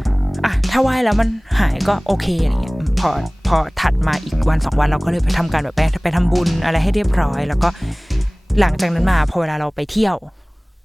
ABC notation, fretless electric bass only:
X:1
M:4/4
L:1/16
Q:"Swing 16ths" 1/4=103
K:F#dor
V:1 name="Fretless electric bass" clef=bass
F,,,3 F,,, z A,,, z F,,, z2 A,,,2 F,,, z A,,, z | B,,,3 B,,, z A,,, z B,,, z2 B,,,2 z D,, F,,, E,,, | F,,,3 F,,, z A,,, z F,,, z2 A,,,2 F,,, z A,,, z | B,,,3 B,,, z A,,, z B,,, z2 B,,,2 z D,, F,,, E,,, |]